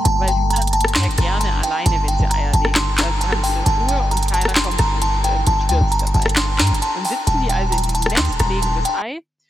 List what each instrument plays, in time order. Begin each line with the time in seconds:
0.05 808-style bass G1, synth bell A5, closed hi-hat
0.28 synth bell G5, closed hi-hat
0.50 synth bell A#5, closed hi-hat
0.56 closed hi-hat
0.62 closed hi-hat
0.67 closed hi-hat
0.73 synth bell A5, closed hi-hat
0.81 cross-stick, closed hi-hat
0.88 closed hi-hat
0.95 808-style bass G2, synth bell C6, snare, clap, closed hi-hat
1.03 808-style bass G1, closed hi-hat
1.11 closed hi-hat
1.18 808-style bass G1, synth bell A#5, cross-stick, closed hi-hat
1.41 synth bell A5, closed hi-hat
1.63 synth bell G5, closed hi-hat
1.86 808-style bass G1, synth bell A5, closed hi-hat
2.08 synth bell G5, closed hi-hat
2.20 808-style bass G1
2.31 synth bell A#5, closed hi-hat
2.53 808-style bass G1, synth bell A5, closed hi-hat
2.65 cross-stick
2.75 synth bell C6, snare, clap, closed hi-hat
2.98 synth bell A#5, snare, clap, closed hi-hat
3.21 synth bell A5, closed hi-hat
3.32 cross-stick
3.44 synth bell G5, open hi-hat
3.66 808-style bass G1, synth bell A5, closed hi-hat
3.89 synth bell G5, closed hi-hat
4.11 synth bell A#5, closed hi-hat
4.17 closed hi-hat
4.23 closed hi-hat
4.28 closed hi-hat
4.34 synth bell A5, closed hi-hat
4.41 808-style bass F#1, cross-stick, closed hi-hat
4.49 closed hi-hat
4.55 synth bell C6, snare, clap, closed hi-hat
4.64 closed hi-hat
4.71 closed hi-hat
4.78 808-style bass G1, synth bell A#5, cross-stick, closed hi-hat
5.02 synth bell A5, closed hi-hat
5.24 synth bell G5, closed hi-hat
5.47 808-style bass G1, synth bell A5, closed hi-hat
5.69 808-style bass D2, synth bell G5, closed hi-hat
5.81 808-style bass G1
5.92 synth bell A#5, closed hi-hat
5.99 closed hi-hat
6.07 closed hi-hat
6.14 808-style bass G1, synth bell A5, closed hi-hat
6.22 cross-stick, closed hi-hat
6.29 closed hi-hat
6.36 synth bell C6, snare, clap, closed hi-hat
6.59 808-style bass G2, synth bell A#5, snare, clap, closed hi-hat
6.67 808-style bass G1, closed hi-hat
6.74 closed hi-hat
6.82 synth bell A5, closed hi-hat
7.05 synth bell G5, open hi-hat
7.27 808-style bass D#1, synth bell A5, closed hi-hat
7.49 synth bell G5, closed hi-hat
7.72 synth bell A#5, closed hi-hat
7.78 closed hi-hat
7.84 closed hi-hat
7.89 closed hi-hat
7.95 synth bell A5, closed hi-hat
8.02 cross-stick, closed hi-hat
8.10 closed hi-hat
8.16 808-style bass D#2, synth bell C6, snare, clap, closed hi-hat
8.25 808-style bass D#1, closed hi-hat
8.32 closed hi-hat
8.39 808-style bass D#1, synth bell A#5, cross-stick, closed hi-hat
8.62 synth bell A5, closed hi-hat
8.85 synth bell G5, closed hi-hat